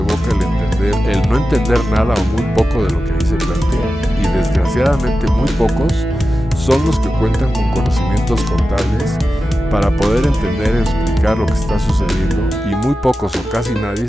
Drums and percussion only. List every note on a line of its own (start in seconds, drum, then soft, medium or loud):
0.10 snare loud
0.10 clap loud
0.10 closed hi-hat medium
0.17 closed hi-hat medium
0.24 closed hi-hat medium
0.31 kick loud
0.31 closed hi-hat medium
0.41 closed hi-hat medium
0.72 cross-stick medium
0.72 closed hi-hat medium
0.93 closed hi-hat medium
1.14 closed hi-hat medium
1.24 kick medium
1.55 closed hi-hat medium
1.65 closed hi-hat medium
1.76 snare medium
1.96 kick loud
2.17 snare loud
2.17 clap medium
2.17 closed hi-hat medium
2.38 cross-stick loud
2.38 closed hi-hat medium
2.58 kick loud
2.58 closed hi-hat medium
2.89 kick medium
2.89 closed hi-hat medium
3.20 kick loud
3.20 closed hi-hat medium
3.41 snare loud
3.41 clap loud
3.41 closed hi-hat medium
3.48 closed hi-hat medium
3.55 closed hi-hat medium
3.62 kick loud
3.62 closed hi-hat medium
3.72 closed hi-hat medium
4.03 cross-stick loud
4.03 closed hi-hat medium
4.24 closed hi-hat medium
4.45 closed hi-hat medium
4.55 kick medium
4.86 kick loud
4.86 cross-stick loud
4.86 closed hi-hat soft
4.93 closed hi-hat medium
5.00 closed hi-hat medium
5.27 kick loud
5.48 snare loud
5.48 clap medium
5.48 closed hi-hat medium
5.69 cross-stick medium
5.69 closed hi-hat medium
5.89 kick loud
5.89 closed hi-hat medium
6.20 kick medium
6.20 closed hi-hat medium
6.51 kick loud
6.51 closed hi-hat medium
6.72 snare loud
6.72 clap loud
6.72 closed hi-hat medium
6.79 closed hi-hat medium
6.86 closed hi-hat medium
6.93 kick loud
6.93 closed hi-hat medium
7.03 closed hi-hat medium
7.34 cross-stick loud
7.34 closed hi-hat medium
7.55 closed hi-hat medium
7.76 closed hi-hat medium
7.86 kick medium
8.17 closed hi-hat medium
8.27 closed hi-hat medium
8.38 snare medium
8.58 kick loud
8.79 snare loud
8.79 clap medium
8.79 closed hi-hat medium
9.00 cross-stick medium
9.00 closed hi-hat medium
9.20 kick loud
9.20 closed hi-hat medium
9.52 kick medium
9.52 closed hi-hat medium
9.82 kick loud
9.82 closed hi-hat medium
10.03 snare loud
10.03 clap loud
10.03 closed hi-hat medium
10.10 closed hi-hat medium
10.17 closed hi-hat medium
10.24 kick loud
10.24 closed hi-hat medium
10.34 closed hi-hat medium
10.65 cross-stick loud
10.65 closed hi-hat medium
10.86 closed hi-hat medium
11.07 closed hi-hat medium
11.17 kick medium
11.48 kick loud
11.48 cross-stick loud
11.48 closed hi-hat soft
11.55 closed hi-hat medium
11.62 closed hi-hat medium
11.89 kick loud
12.10 snare loud
12.10 clap medium
12.10 closed hi-hat medium
12.31 cross-stick medium
12.31 closed hi-hat medium
12.51 closed hi-hat medium
12.83 closed hi-hat medium
13.13 closed hi-hat medium
13.34 snare loud
13.34 clap loud
13.34 closed hi-hat medium
13.55 closed hi-hat medium
13.65 closed hi-hat medium
13.96 closed hi-hat medium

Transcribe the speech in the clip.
boca el entender, el no entender nada o muy poco de lo que ahí se plantea. Y desgraciadamente muy pocos son los que cuentan con conocimientos contables para poder entender y explicar lo que está sucediendo y muy pocos o casi nadie